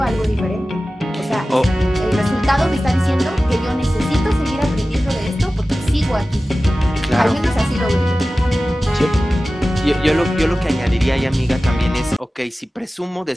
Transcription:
Already playing: G#1 G#3 C#4 F#4
0.06 F#3 G#3 B3 D#4 A#4, open hi-hat, high conga, low conga, shekere
0.23 D#2, muted clean electric guitar stroke, kick, closed hi-hat
0.37 F#3 G#3 C#4 F#4
0.70 F3 A#5, muted clean electric guitar stroke
0.87 F#5, muted clean electric guitar stroke
1.00 D#3 G#3 B3 C#4 D#4 G#4 A#4 F5, high tom
1.18 muted clean electric guitar stroke
1.31 C#3 F#3 B3 D#4 A#4 D#5, snare
1.49 muted clean electric guitar stroke, snare
1.63 G#1 F#3 B3 D#4 F#4 A#4, kick, closed hi-hat, shekere
1.67 F#3
1.80 F3 B3 D#4 A#4, kick, high conga, shekere
1.95 D#3, muted clean electric guitar stroke, closed hi-hat, claves, shekere
2.12 G#2 F3 G#3 G#4, snare, high conga, shekere
2.26 muted clean electric guitar stroke, closed hi-hat, shekere
2.44 D#3 G#3 G#4, muted fingered electric bass stroke, kick, snare, closed hi-hat, claves, shekere
2.57 C#2 F#3 B3 D#4 F#4, snare, open hi-hat, high conga, low conga, shekere
2.74 F#3, muted clean electric guitar stroke, muted fingered electric bass stroke, shekere
2.88 F2 F#3 F#4, closed hi-hat, claves, shekere
3.05 muted clean electric guitar stroke, high conga, shekere
3.19 F#3 B3 D#4 A#4, snare, closed hi-hat, high conga, shekere
3.38 D#2 D#3 D#4, muted clean electric guitar stroke, kick, closed hi-hat, shekere
3.51 F#3 B3 D#4 A#4, closed hi-hat, high conga, claves, shekere
3.68 muted fingered electric bass stroke, high conga, shekere
3.82 F#1 D#3 D#4, muted clean electric guitar stroke, open hi-hat, low conga, shekere
4.00 F3, muted clean electric guitar stroke, snare, claves, shekere
4.14 D#2 F#3 B3 D#4 A#4, kick, closed hi-hat, shekere
4.32 D#4 A#4, muted clean electric guitar stroke, kick, closed hi-hat, shekere
4.46 D#3, muted clean electric guitar stroke, closed hi-hat, claves, shekere
4.62 G#1 F3, snare, high conga, shekere
4.77 muted clean electric guitar stroke, closed hi-hat, shekere
4.93 D#3, muted clean electric guitar stroke, kick, snare, closed hi-hat, claves, shekere
5.08 F#1 F#3 B3 D#4 A#4, open hi-hat, high conga, low conga, shekere
5.26 F#3, muted clean electric guitar stroke, muted fingered electric bass stroke, closed hi-hat, shekere
5.39 G#1, closed hi-hat, claves, shekere
5.56 muted clean electric guitar stroke, high conga, shekere
5.70 F#3 B3 D#4 A#4, snare, closed hi-hat, high conga, shekere
5.87 G#1 D#3, kick, low conga, shekere
6.01 F#3 B3 D#4 A#4, snare, closed hi-hat, high conga, claves, shekere
6.20 closed hi-hat, shekere
6.32 C#2, muted clean electric guitar stroke, open hi-hat, low conga, shekere
6.50 F3, muted clean electric guitar stroke, snare, claves, shekere
6.64 G#1 D#3 F#3 B3 D#4 A#4, kick, closed hi-hat, shekere
6.81 F3 B3 D#4 A#4, kick, snare, shekere
6.96 D#3, muted clean electric guitar stroke, snare, closed hi-hat, claves, shekere
7.12 G#2 F3 G#3 G#4, snare, high conga, shekere
7.26 muted clean electric guitar stroke, closed hi-hat, shekere
7.44 D#3 B3 B4, muted fingered electric bass stroke, muted clean electric guitar stroke, kick, snare, closed hi-hat, claves, shekere
7.57 C#2 F#3 B3 C#4 D#4 C#5, open hi-hat, high conga, low conga, shekere
7.62 C#4
7.75 F#3, muted clean electric guitar stroke, muted fingered electric bass stroke, shekere
7.79 B3 B4
7.89 F2, closed hi-hat, claves, shekere
8.06 muted clean electric guitar stroke, shekere
8.20 F#3 B3 D#4 A#4, snare, closed hi-hat, high conga, shekere
8.37 D#2 D#3 B3 B4, kick, snare, closed hi-hat, shekere
8.42 B3
8.51 B3 D#4 A#4, snare, closed hi-hat, high conga, claves, shekere
8.68 muted fingered electric bass stroke, high conga, shekere
8.82 F#1, muted clean electric guitar stroke, open hi-hat, low conga, shekere
8.86 G#3 G#4
8.99 F3, snare, claves, shekere
9.14 D#2 F#3 B3 D#4 A#4, kick, closed hi-hat, shekere
9.31 F3 B3 D#4 A#4, kick, snare, closed hi-hat, high conga, shekere
9.45 D#3 F#3 F#4, closed hi-hat, claves, shekere
9.49 F#3
9.62 G#1 F#3, snare, high conga, shekere
9.76 muted clean electric guitar stroke, closed hi-hat, shekere
9.93 D#3, muted clean electric guitar stroke, closed hi-hat, claves, shekere
10.07 F#1 F#3 B3 D#4 A#4, open hi-hat, high conga, low conga, shekere
10.25 F#3, muted clean electric guitar stroke, muted fingered electric bass stroke, snare, closed hi-hat, shekere
10.38 G#1, closed hi-hat, claves, shekere
10.56 muted clean electric guitar stroke, high conga, shekere
10.69 F#3 B3 D#4 A#4, snare, closed hi-hat, high conga, shekere
10.87 G#1 D#3, muted clean electric guitar stroke, kick, high conga, shekere
11.01 F#3 B3 D#4 A#4, kick, closed hi-hat, high conga, claves, shekere
11.18 closed hi-hat, low conga, shekere
11.32 A#1, muted clean electric guitar stroke, open hi-hat, low conga, shekere
11.49 G#1 F3, muted clean electric guitar stroke, snare, low conga, claves, shekere
11.63 G#1 D#3 F#3 B3 D#4 A#4, kick, snare, closed hi-hat, shekere
11.68 D#3
11.80 F3 B3 D#4 A#4, kick, high conga, shekere
11.94 D#3, muted clean electric guitar stroke, closed hi-hat, claves, shekere
12.12 G#2 F3 G#3 G#4, snare, high conga, shekere

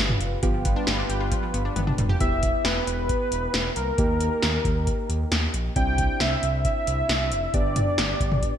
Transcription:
Already playing: G3 B3 F4 G4 B4
0.00 G1
0.09 mid tom
0.21 F1, closed hi-hat
0.43 G1 F3 G3 B3 F4 G4 B4, kick, closed hi-hat
0.54 F3
0.65 B3, kick, closed hi-hat
0.76 D4
0.87 G1 B3, snare, closed hi-hat
0.98 D4
1.09 G1 G4, closed hi-hat
1.21 F4
1.31 F3, kick, closed hi-hat
1.43 F3
1.54 G1 B3, closed hi-hat
1.65 D4
1.76 G1 B3, closed hi-hat, high tom
1.87 D4, mid tom
1.98 F1 G3, closed hi-hat, mid tom
2.09 G4, floor tom
2.20 E1 B3 E4 G4 E5, kick, closed hi-hat
2.43 kick, closed hi-hat
2.65 E1 B4, snare, closed hi-hat
2.87 E1 B4, closed hi-hat
3.09 kick, closed hi-hat
3.32 E1, closed hi-hat
3.54 E1, snare, closed hi-hat
3.76 C2 A#4, closed hi-hat
3.98 D#2 A#3 D#4 G4, kick, closed hi-hat
4.21 closed hi-hat
4.42 D#2, snare, closed hi-hat
4.65 D#2, kick, closed hi-hat
4.87 kick, closed hi-hat
5.09 D#2, closed hi-hat
5.32 D#2, snare, closed hi-hat
5.54 A#1, closed hi-hat
5.76 C2 C4 D4 E4 G5, kick, closed hi-hat
5.98 kick, closed hi-hat
6.20 C2 E5, snare, closed hi-hat
6.43 C2, closed hi-hat
6.65 E5, kick, closed hi-hat
6.87 C2, closed hi-hat
7.09 C2, snare, closed hi-hat
7.32 F1, closed hi-hat
7.54 G1 B3 D4 G4 D5, kick, closed hi-hat
7.76 closed hi-hat, mid tom
7.98 G1, snare, closed hi-hat
8.20 G1, kick, closed hi-hat
8.32 mid tom
8.42 kick, closed hi-hat

